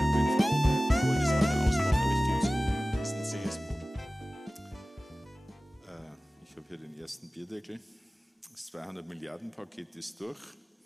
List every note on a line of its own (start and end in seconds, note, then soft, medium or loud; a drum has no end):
0.00 0.23 D2 loud
0.00 0.10 E4 medium
0.00 0.10 F#4 medium
0.00 0.36 A#5 loud
0.00 muted clean electric guitar stroke soft
0.13 0.60 A3 medium
0.13 0.60 C4 medium
0.13 0.60 E4 medium
0.13 0.60 F#4 medium
0.13 muted clean electric guitar stroke soft
0.13 closed hi-hat soft
0.26 0.38 F#3 soft
0.26 0.38 C4 soft
0.26 0.39 E4 soft
0.39 0.87 A5 loud
0.39 muted clean electric guitar stroke soft
0.39 snare loud
0.39 closed hi-hat medium
0.39 tambourine loud
0.52 0.74 D3 medium
0.64 0.77 D3 medium
0.64 0.78 F#3 medium
0.64 0.99 A3 medium
0.64 0.99 C4 medium
0.64 0.78 C4 medium
0.64 0.99 E4 medium
0.64 0.77 E4 medium
0.64 0.99 F#4 medium
0.64 kick medium
0.64 closed hi-hat medium
0.78 muted clean electric guitar stroke soft
0.89 1.03 D3 medium
0.89 1.03 F#3 medium
0.89 1.02 C4 medium
0.89 1.02 E4 medium
0.89 1.37 F#5 loud
0.89 muted fingered electric bass stroke soft
0.89 kick medium
0.89 closed hi-hat medium
1.02 1.13 C3 medium
1.02 1.48 A3 medium
1.02 1.49 C4 medium
1.02 1.49 E4 medium
1.02 1.49 F#4 medium
1.02 muted clean electric guitar stroke soft
1.15 1.79 D2 medium
1.15 muted clean electric guitar stroke soft
1.15 closed hi-hat medium
1.28 1.40 F#3 soft
1.28 1.41 C4 soft
1.28 1.41 E4 medium
1.40 1.54 D3 medium
1.40 1.54 F#3 medium
1.40 1.54 C4 medium
1.40 1.53 E4 medium
1.40 1.89 F#5 loud
1.40 snare loud
1.40 closed hi-hat medium
1.40 tambourine loud
1.53 1.91 A3 medium
1.53 1.92 C4 medium
1.53 1.92 E4 medium
1.53 1.92 F#4 medium
1.53 muted clean electric guitar stroke soft
1.66 muted clean electric guitar stroke soft
1.66 kick medium
1.66 closed hi-hat medium
1.79 1.90 G2 medium
1.91 2.35 C2 loud
1.91 2.05 C3 medium
1.91 2.05 A#3 medium
1.91 2.04 D4 medium
1.91 2.04 E4 medium
1.91 2.40 A#5 loud
1.91 kick loud
1.91 closed hi-hat medium
2.04 2.39 A#3 medium
2.04 2.39 D4 medium
2.04 2.39 E4 medium
2.04 2.39 G4 medium
2.04 muted clean electric guitar stroke soft
2.17 muted clean electric guitar stroke soft
2.17 closed hi-hat medium
2.29 2.41 A#3 soft
2.29 2.42 D4 soft
2.29 2.42 E4 soft
2.42 2.70 C2 medium
2.42 2.88 A#3 medium
2.42 2.89 D4 medium
2.42 2.89 E4 medium
2.42 2.89 G4 medium
2.42 2.97 G5 loud
2.42 muted clean electric guitar stroke soft
2.42 snare loud
2.42 closed hi-hat medium
2.42 tambourine loud
2.67 3.45 A2 medium
2.67 2.81 C3 medium
2.67 2.81 A#3 medium
2.67 2.80 D4 medium
2.67 2.79 E4 medium
2.67 kick medium
2.67 closed hi-hat medium
2.81 muted clean electric guitar stroke soft
2.93 3.06 C3 medium
2.93 3.07 A#3 medium
2.93 3.28 D4 medium
2.93 3.06 D4 medium
2.93 3.29 E4 medium
2.93 3.05 E4 medium
2.93 3.29 G4 medium
2.93 3.28 A#4 medium
2.93 3.46 E5 loud
2.93 kick medium
2.93 closed hi-hat medium
3.07 muted clean electric guitar stroke soft
3.19 muted clean electric guitar stroke soft
3.19 closed hi-hat medium
3.31 3.78 A#3 medium
3.31 3.44 A#3 soft
3.31 3.78 D4 medium
3.31 3.45 D4 soft
3.31 3.44 E4 soft
3.31 3.78 E4 medium
3.31 3.78 G4 medium
3.44 3.66 E2 loud
3.44 3.57 C3 medium
3.44 3.57 A#3 medium
3.44 3.57 D4 medium
3.44 3.56 E4 medium
3.44 3.53 B4 medium
3.44 3.53 C#5 medium
3.44 3.93 E5 medium
3.44 snare loud
3.44 closed hi-hat medium
3.44 tambourine loud
3.57 muted clean electric guitar stroke soft
3.69 3.81 E2 medium
3.69 muted clean electric guitar stroke soft
3.69 kick medium
3.69 closed hi-hat medium
3.81 3.95 A#3 medium
3.81 3.95 D4 medium
3.81 3.95 E4 medium
3.81 3.95 G4 medium
3.81 muted fingered electric bass stroke soft
3.94 4.07 G1 loud
3.94 4.08 G3 medium
3.94 4.08 B3 medium
3.94 4.07 F4 medium
3.94 4.06 A4 medium
3.94 4.04 C5 medium
3.94 4.04 E5 medium
3.94 4.49 G5 loud
3.94 kick loud
3.94 closed hi-hat medium
4.07 4.30 G1 medium
4.07 muted clean electric guitar stroke soft
4.20 4.67 B3 medium
4.20 4.67 D4 medium
4.20 4.67 F4 medium
4.20 4.67 A4 medium
4.20 muted clean electric guitar stroke soft
4.20 closed hi-hat medium
4.33 4.45 B3 soft
4.33 4.46 F4 medium
4.33 4.46 A4 medium
4.46 4.73 F5 loud
4.46 muted clean electric guitar stroke soft
4.46 snare loud
4.46 closed hi-hat medium
4.46 tambourine loud
4.58 4.80 G2 medium
4.71 4.85 G3 medium
4.71 5.06 B3 medium
4.71 4.85 B3 medium
4.71 5.07 D4 medium
4.71 5.07 F4 medium
4.71 4.85 F4 medium
4.71 5.07 A4 medium
4.71 4.82 A4 medium
4.71 4.83 A4 medium
4.71 4.80 B4 medium
4.71 4.97 D5 medium
4.71 kick medium
4.71 closed hi-hat medium
4.85 muted clean electric guitar stroke soft
4.96 5.10 G3 medium
4.96 5.10 B3 medium
4.96 5.10 F4 medium
4.96 5.09 A4 medium
4.96 5.22 D5 medium
4.96 muted fingered electric bass stroke soft
4.96 kick medium
4.96 closed hi-hat medium
5.10 5.21 E2 medium
5.10 5.56 B3 medium
5.10 5.56 D4 medium
5.10 5.56 F4 medium
5.10 5.57 A4 medium
5.10 muted clean electric guitar stroke soft
5.22 5.76 G1 medium
5.22 5.36 B4 medium
5.22 muted clean electric guitar stroke soft
5.22 closed hi-hat medium
5.35 5.48 B3 soft
5.35 5.49 F4 soft
5.35 5.48 A4 soft
5.48 5.61 G3 medium
5.48 5.62 B3 medium
5.48 5.61 F4 medium
5.48 5.58 F4 medium
5.48 5.57 G4 medium
5.48 5.60 A4 medium
5.48 5.78 A#4 medium
5.48 snare loud
5.48 closed hi-hat medium
5.48 tambourine loud
5.61 5.99 B3 medium
5.61 5.99 D4 medium
5.61 5.99 F4 medium
5.61 6.00 A4 medium
5.61 muted clean electric guitar stroke soft
5.73 6.04 B4 medium
5.73 muted clean electric guitar stroke soft
5.73 kick medium
5.73 closed hi-hat medium
5.86 5.97 G1 medium
5.98 6.42 D2 loud
5.98 6.12 D3 medium
5.98 6.12 F#3 medium
5.98 6.12 C4 medium
5.98 6.11 E4 medium
5.98 kick loud
5.98 snare medium
6.02 7.53 F#4 medium
6.12 6.46 C4 medium
6.12 6.46 E4 medium
6.12 6.47 F#4 medium
6.12 6.47 A4 medium
6.12 muted clean electric guitar stroke soft
6.12 snare medium
6.24 muted clean electric guitar stroke soft
6.36 6.49 F#3 soft
6.36 6.49 C4 soft
6.36 6.49 E4 medium
6.36 snare medium
6.49 6.74 D2 medium
6.49 6.96 C4 medium
6.49 6.96 E4 medium
6.49 6.97 F#4 medium
6.49 6.97 A4 medium
6.49 muted clean electric guitar stroke soft
6.49 snare medium
6.74 7.51 C3 medium
6.74 6.88 D3 medium
6.74 6.88 F#3 medium
6.74 6.87 C4 medium
6.74 6.87 E4 medium
6.74 snare medium
6.88 muted clean electric guitar stroke soft
6.88 snare medium
7.00 7.13 D3 medium
7.00 7.14 F#3 medium
7.00 7.35 C4 medium
7.00 7.13 C4 medium
7.00 7.35 E4 medium
7.00 7.12 E4 loud
7.00 7.35 F#4 medium
7.00 7.36 A4 loud
7.00 kick medium
7.13 muted clean electric guitar stroke soft
7.13 snare medium
7.25 muted clean electric guitar stroke soft
7.25 snare medium
7.38 7.51 F#3 soft
7.38 7.85 C4 medium
7.38 7.52 C4 soft
7.38 7.51 E4 soft
7.38 7.85 E4 medium
7.38 7.85 F#4 medium
7.38 7.86 A4 loud
7.51 7.73 F#2 medium
7.51 7.64 D3 medium
7.51 7.65 F#3 medium
7.51 7.64 C4 medium
7.51 7.63 E4 medium
7.51 snare medium
7.64 muted clean electric guitar stroke medium
7.64 snare medium
7.77 7.88 F#2 medium
7.77 muted clean electric guitar stroke soft
7.77 snare medium
7.90 8.02 C4 medium
7.90 8.03 E4 medium
7.90 8.03 F#4 medium
7.90 8.03 A4 loud
7.90 muted fingered electric bass stroke soft
7.90 snare medium